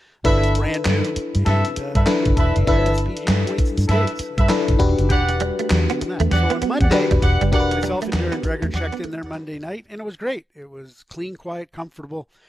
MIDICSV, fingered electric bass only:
0, 0, Header, 1, 3, 480
1, 0, Start_track
1, 0, Key_signature, 1, "major"
1, 0, Tempo, 606061
1, 198, Time_signature, 4, 2, 24, 8
1, 9220, End_track
2, 0, Start_track
2, 0, Title_t, "Fingered electric bass"
2, 0, Program_c, 0, 33
2, 199, Note_on_c, 0, 31, 112
2, 512, Note_off_c, 0, 31, 0
2, 682, Note_on_c, 0, 43, 81
2, 800, Note_off_c, 0, 43, 0
2, 1072, Note_on_c, 0, 43, 86
2, 1143, Note_off_c, 0, 43, 0
2, 1162, Note_on_c, 0, 43, 103
2, 1281, Note_off_c, 0, 43, 0
2, 1549, Note_on_c, 0, 43, 100
2, 1621, Note_off_c, 0, 43, 0
2, 1791, Note_on_c, 0, 31, 94
2, 1863, Note_off_c, 0, 31, 0
2, 1878, Note_on_c, 0, 28, 72
2, 1998, Note_off_c, 0, 28, 0
2, 2032, Note_on_c, 0, 30, 85
2, 2103, Note_off_c, 0, 30, 0
2, 2119, Note_on_c, 0, 31, 102
2, 2432, Note_off_c, 0, 31, 0
2, 2601, Note_on_c, 0, 43, 93
2, 2720, Note_off_c, 0, 43, 0
2, 2992, Note_on_c, 0, 43, 91
2, 3063, Note_off_c, 0, 43, 0
2, 3080, Note_on_c, 0, 43, 106
2, 3199, Note_off_c, 0, 43, 0
2, 3471, Note_on_c, 0, 43, 92
2, 3542, Note_off_c, 0, 43, 0
2, 3712, Note_on_c, 0, 31, 88
2, 3783, Note_off_c, 0, 31, 0
2, 3801, Note_on_c, 0, 28, 91
2, 3920, Note_off_c, 0, 28, 0
2, 3952, Note_on_c, 0, 30, 96
2, 4042, Note_off_c, 0, 30, 0
2, 4042, Note_on_c, 0, 28, 99
2, 4354, Note_off_c, 0, 28, 0
2, 4523, Note_on_c, 0, 40, 93
2, 4641, Note_off_c, 0, 40, 0
2, 4911, Note_on_c, 0, 40, 89
2, 4983, Note_off_c, 0, 40, 0
2, 5003, Note_on_c, 0, 40, 87
2, 5121, Note_off_c, 0, 40, 0
2, 5392, Note_on_c, 0, 40, 97
2, 5463, Note_off_c, 0, 40, 0
2, 5634, Note_on_c, 0, 28, 92
2, 5704, Note_off_c, 0, 28, 0
2, 5723, Note_on_c, 0, 28, 92
2, 5841, Note_off_c, 0, 28, 0
2, 5872, Note_on_c, 0, 30, 94
2, 5964, Note_off_c, 0, 30, 0
2, 5964, Note_on_c, 0, 28, 106
2, 6275, Note_off_c, 0, 28, 0
2, 6441, Note_on_c, 0, 40, 89
2, 6560, Note_off_c, 0, 40, 0
2, 6830, Note_on_c, 0, 40, 93
2, 6902, Note_off_c, 0, 40, 0
2, 6919, Note_on_c, 0, 40, 95
2, 7039, Note_off_c, 0, 40, 0
2, 7309, Note_on_c, 0, 40, 88
2, 7381, Note_off_c, 0, 40, 0
2, 7549, Note_on_c, 0, 28, 94
2, 7621, Note_off_c, 0, 28, 0
2, 7642, Note_on_c, 0, 28, 84
2, 7760, Note_off_c, 0, 28, 0
2, 7790, Note_on_c, 0, 30, 94
2, 7862, Note_off_c, 0, 30, 0
2, 9220, End_track
3, 0, Start_track
3, 0, Title_t, "Muted fingered electric bass strokes"
3, 922, Note_on_c, 9, 29, 50
3, 1001, Note_off_c, 9, 29, 0
3, 1403, Note_on_c, 9, 29, 48
3, 1482, Note_off_c, 9, 29, 0
3, 2841, Note_on_c, 9, 29, 50
3, 2920, Note_off_c, 9, 29, 0
3, 3322, Note_on_c, 9, 29, 46
3, 3401, Note_off_c, 9, 29, 0
3, 4765, Note_on_c, 9, 29, 45
3, 4844, Note_off_c, 9, 29, 0
3, 5243, Note_on_c, 9, 29, 49
3, 5323, Note_off_c, 9, 29, 0
3, 6682, Note_on_c, 9, 29, 44
3, 6761, Note_off_c, 9, 29, 0
3, 7160, Note_on_c, 9, 29, 47
3, 7239, Note_off_c, 9, 29, 0
3, 9220, End_track
0, 0, End_of_file